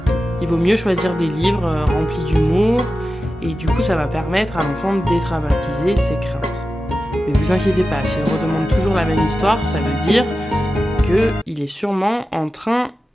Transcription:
0.06 fingered electric bass A#1, analog synth pad A#2 G#3 F#4, grand piano A#3, nylon-string guitar C5, kick, floor tom
0.96 grand piano F#4 G#4 A#4, cross-stick
1.42 fingered electric bass A#1, nylon-string guitar A#4
1.86 analog synth pad F#3, grand piano F#4 G#4 A#4, kick, floor tom
1.90 nylon-string guitar G#4
2.33 fingered electric bass A#1, nylon-string guitar G#4, kick
2.77 grand piano F#4 G#4 A#4, cross-stick
3.23 floor tom
3.45 floor tom
3.67 fingered electric bass A#1, analog synth pad C#3 A#3 F4, grand piano A#3, nylon-string guitar C5, kick, floor tom
4.58 grand piano C#4 F4 A#4, cross-stick
5.05 fingered electric bass A#1, nylon-string guitar A#4
5.50 grand piano C#4 F4 A#4, nylon-string guitar C5, kick, floor tom
5.97 fingered electric bass A#1, nylon-string guitar C#5, kick
6.42 grand piano F4 A#4 C#5, cross-stick
6.89 nylon-string guitar A#4, floor tom
7.12 nylon-string guitar G#4, floor tom
7.34 fingered electric bass G#1, analog synth pad C3 A#3 G#4, grand piano G#3, violin section D#5, kick, floor tom, crash, tambourine
7.58 grand piano D#4
7.80 grand piano G#3
8.03 grand piano D#4, nylon-string guitar C#5, floor tom
8.25 grand piano G#3, violin section F#5, snare, tambourine
8.49 grand piano D#4
8.71 fingered electric bass G#1, grand piano G#3, nylon-string guitar C5, kick, floor tom, tambourine
8.94 grand piano D#4
9.17 grand piano G#3, analog synth pad A#4, nylon-string guitar A#4, floor tom, tambourine
9.40 grand piano D#4
9.62 fingered electric bass D#2, grand piano G#3, tambourine
9.85 grand piano D#4
10.07 grand piano G#3, nylon-string guitar G#4, snare, tambourine
10.30 grand piano D#4
10.51 fingered electric bass F#1, grand piano G#3, nylon-string guitar A#4, tambourine
10.75 grand piano D#4, nylon-string guitar G#4, floor tom
10.98 fingered electric bass G#1, analog synth pad D#3 C#4 F4, grand piano G#3, violin section F5, kick, floor tom, tambourine
11.21 grand piano D#4

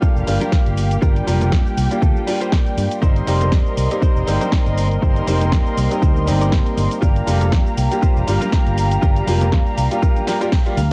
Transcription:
Already playing: grand piano G3 A#3 D4 F4 G4, string section G4 F5
0.02 clean electric guitar F4 G4 A4, muted fingered electric bass stroke, kick, shaker
0.16 fingered electric bass F1, shaker
0.27 fingered electric bass G1, grand piano G3 A#3 D4 F4 G4, open hi-hat, shaker
0.41 clean electric guitar F4 G4 A#4, closed hi-hat, high conga, shaker
0.52 kick, snare, shaker
0.66 fingered electric bass G1, muted clean electric guitar stroke, closed hi-hat, shaker
0.77 open hi-hat, shaker
0.91 closed hi-hat, shaker
1.02 fingered electric bass G1, grand piano G3 A#3 D4 F4 G4, clean electric guitar F4 G4 A#4, string section G5, kick, shaker
1.16 closed hi-hat, shaker
1.27 fingered electric bass F1, grand piano G3 A#3 D4 F4 G4, clean electric guitar F4 G4 A#4, open hi-hat, high conga, shaker
1.41 closed hi-hat, low conga, shaker
1.52 fingered electric bass F2, kick, snare, shaker
1.66 shaker
1.77 fingered electric bass C2, muted clean electric guitar stroke, open hi-hat, shaker
1.91 grand piano G3 A#3 D4 F4 G4, closed hi-hat, shaker
2.02 fingered electric bass D2, clean electric guitar F4 G4 A4, kick, shaker
2.16 high conga, shaker
2.27 grand piano G3 A#3 D4 F4 G4, open hi-hat, shaker
2.41 clean electric guitar F4 G4 C5, closed hi-hat, shaker
2.52 kick, snare, shaker
2.66 muted clean electric guitar stroke, closed hi-hat, shaker
2.77 fingered electric bass G2, open hi-hat, high conga, shaker
2.91 closed hi-hat, shaker
3.02 fingered electric bass G1, grand piano G3 A#3 C4 D#4 G4, clean electric guitar D#4 A#4 C5, string section A#4 D#5 C6, kick, shaker
3.16 closed hi-hat, shaker
3.27 fingered electric bass F1, grand piano G3 A#3 C4 D#4 G4, clean electric guitar D#4 A#4 C5, open hi-hat, shaker
3.41 closed hi-hat, low conga, shaker
3.52 fingered electric bass F2, kick, snare, shaker
3.66 shaker
3.77 fingered electric bass C2, muted clean electric guitar stroke, open hi-hat, shaker
3.91 grand piano G3 A#3 C4 D#4 G4, closed hi-hat, shaker
4.02 clean electric guitar D#4 A#4 C5, muted fingered electric bass stroke, kick, shaker
4.16 fingered electric bass F1, shaker
4.27 fingered electric bass G1, grand piano G3 A#3 C4 D#4 G4, open hi-hat, shaker
4.41 clean electric guitar D#4 A#4 C5, closed hi-hat, high conga, shaker
4.52 kick, snare, shaker
4.66 fingered electric bass G1, muted clean electric guitar stroke, closed hi-hat, shaker
4.78 open hi-hat, shaker
4.91 closed hi-hat, shaker
5.02 fingered electric bass G1, grand piano G3 A#3 C4 D#4 G4, clean electric guitar D#4 A#4 C5, kick, shaker
5.16 closed hi-hat, shaker
5.27 fingered electric bass F1, grand piano G3 A#3 C4 D#4 G4, clean electric guitar D#4 A#4 C5, open hi-hat, high conga, shaker
5.41 closed hi-hat, low conga, shaker
5.52 fingered electric bass F2, kick, snare, shaker
5.66 shaker
5.77 fingered electric bass C2, muted clean electric guitar stroke, open hi-hat, shaker
5.91 grand piano G3 A#3 C4 D#4 G4, closed hi-hat, shaker
6.02 fingered electric bass D2, clean electric guitar D#4 A#4 C5, kick, shaker
6.16 high conga, shaker
6.26 fingered electric bass G1, grand piano G3 A#3 C4 D#4 G4, open hi-hat, shaker
6.41 clean electric guitar D#4 A#4 D5, closed hi-hat, shaker
6.52 kick, snare, shaker
6.66 muted clean electric guitar stroke, closed hi-hat, shaker
6.77 fingered electric bass G1, open hi-hat, high conga, shaker
6.91 closed hi-hat, shaker
7.02 fingered electric bass G1, grand piano G3 A#3 D4 F4 G4, clean electric guitar F4 G4 A#4, string section G4 F5 A#5, kick, shaker
7.16 closed hi-hat, shaker
7.27 fingered electric bass F1, grand piano G3 A#3 D4 F4 G4, clean electric guitar F4 G4 A4, open hi-hat, shaker
7.41 closed hi-hat, low conga, shaker
7.52 fingered electric bass F2, kick, snare, shaker
7.66 shaker
7.77 fingered electric bass C2, muted clean electric guitar stroke, open hi-hat, shaker
7.91 grand piano G3 A#3 D4 F4 G4, closed hi-hat, shaker
8.02 clean electric guitar F4 G4 C5, muted fingered electric bass stroke, kick, shaker
8.16 fingered electric bass F1, shaker
8.27 fingered electric bass G1, grand piano G3 A#3 D4 F4 G4, open hi-hat, shaker
8.41 clean electric guitar F4 G4 A#4, closed hi-hat, high conga, shaker
8.52 kick, snare, shaker
8.66 fingered electric bass G1, muted clean electric guitar stroke, closed hi-hat, shaker
8.77 open hi-hat, shaker
8.91 closed hi-hat, shaker
9.02 fingered electric bass G1, grand piano G3 A#3 D4 F4 G4, clean electric guitar F4 G4 A#4, kick, shaker
9.16 closed hi-hat, shaker
9.27 fingered electric bass F1, grand piano G3 A#3 D4 F4 G4, clean electric guitar F4 G4 A#4, open hi-hat, high conga, shaker
9.41 closed hi-hat, low conga, shaker
9.52 fingered electric bass F2, kick, snare, shaker
9.66 closed hi-hat, shaker
9.77 fingered electric bass C2, muted clean electric guitar stroke, open hi-hat, shaker
9.91 grand piano G3 A#3 D4 F4 G4, closed hi-hat, shaker
10.02 clean electric guitar F4 G4 A#4, kick, shaker
10.16 closed hi-hat, high conga, shaker
10.27 grand piano G3 A#3 D4 F4 G4, snare, open hi-hat, shaker
10.41 grand piano G3 A#3 D4 F4 G4, clean electric guitar F4 G4 A#4, closed hi-hat, shaker
10.52 clean electric guitar G5, kick, snare, shaker
10.66 grand piano G3 A#3 D4 F4 G4, muted clean electric guitar stroke, closed hi-hat, shaker
10.77 fingered electric bass D2, clean electric guitar F5, open hi-hat, high conga, shaker

